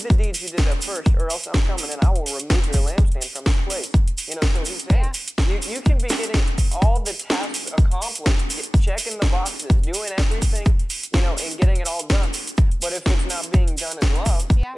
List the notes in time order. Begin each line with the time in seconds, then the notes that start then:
0.10 kick, shaker
0.24 closed hi-hat
0.34 open hi-hat, shaker
0.47 closed hi-hat, shaker
0.57 kick, snare, shaker
0.72 closed hi-hat
0.82 open hi-hat, shaker
0.95 closed hi-hat, shaker
1.06 kick, shaker
1.20 closed hi-hat
1.30 open hi-hat, shaker
1.43 closed hi-hat, shaker
1.54 kick, snare, shaker
1.78 open hi-hat, shaker
1.91 closed hi-hat, shaker
2.02 kick, shaker
2.16 closed hi-hat
2.26 open hi-hat, shaker
2.39 closed hi-hat, shaker
2.50 kick, snare, shaker
2.64 closed hi-hat
2.73 kick, open hi-hat, shaker
2.87 closed hi-hat, shaker
2.98 kick, shaker
3.12 closed hi-hat
3.22 open hi-hat, shaker
3.35 closed hi-hat, shaker
3.46 kick, snare, shaker
3.70 open hi-hat, shaker
3.83 closed hi-hat, shaker
3.94 kick, shaker
4.08 closed hi-hat
4.18 open hi-hat, shaker
4.32 closed hi-hat, shaker
4.42 kick, snare, shaker
4.55 closed hi-hat
4.65 open hi-hat, shaker
4.79 closed hi-hat, shaker
4.90 kick, shaker
5.04 closed hi-hat
5.14 open hi-hat, shaker
5.28 closed hi-hat, shaker
5.38 kick, snare, shaker
5.62 open hi-hat, shaker
5.75 closed hi-hat, shaker
5.86 kick, shaker
6.00 closed hi-hat
6.09 snare, open hi-hat, shaker
6.23 closed hi-hat, shaker
6.34 kick, snare, shaker
6.48 closed hi-hat
6.58 kick, open hi-hat, shaker
6.72 closed hi-hat, shaker
6.82 kick, shaker
6.96 closed hi-hat
7.06 open hi-hat, shaker
7.19 closed hi-hat, shaker
7.30 snare, shaker
7.43 closed hi-hat
7.54 open hi-hat, shaker
7.67 closed hi-hat, shaker
7.78 kick, shaker
7.91 closed hi-hat
8.02 open hi-hat, shaker
8.15 closed hi-hat, shaker
8.26 kick, snare, shaker
8.39 closed hi-hat
8.50 open hi-hat, shaker
8.63 closed hi-hat, shaker
8.74 kick, shaker
8.87 closed hi-hat
8.98 open hi-hat, shaker
9.11 closed hi-hat, shaker
9.22 kick, snare, shaker
9.46 open hi-hat, shaker
9.59 closed hi-hat, shaker
9.70 kick, shaker
9.83 closed hi-hat
9.94 open hi-hat, shaker
10.07 closed hi-hat, shaker
10.18 kick, snare, shaker
10.31 closed hi-hat
10.42 kick, open hi-hat, shaker
10.55 closed hi-hat, shaker
10.66 kick, shaker
10.79 closed hi-hat
10.90 open hi-hat, shaker
11.03 closed hi-hat, shaker
11.14 kick, snare, shaker
11.38 open hi-hat, shaker
11.51 closed hi-hat, shaker
11.62 kick, shaker
11.75 closed hi-hat
11.86 open hi-hat, shaker
11.99 closed hi-hat, shaker
12.10 kick, snare, shaker
12.23 closed hi-hat
12.34 open hi-hat, shaker
12.47 closed hi-hat, shaker
12.57 kick, shaker
12.71 closed hi-hat
12.82 open hi-hat, shaker
12.95 closed hi-hat, shaker
13.06 kick, snare, shaker
13.30 open hi-hat, shaker
13.43 closed hi-hat, shaker
13.54 kick, shaker
13.68 closed hi-hat
13.78 open hi-hat, shaker
13.91 closed hi-hat, shaker
14.01 kick, snare, shaker
14.15 closed hi-hat
14.26 kick, open hi-hat, shaker
14.40 closed hi-hat, shaker
14.50 kick, shaker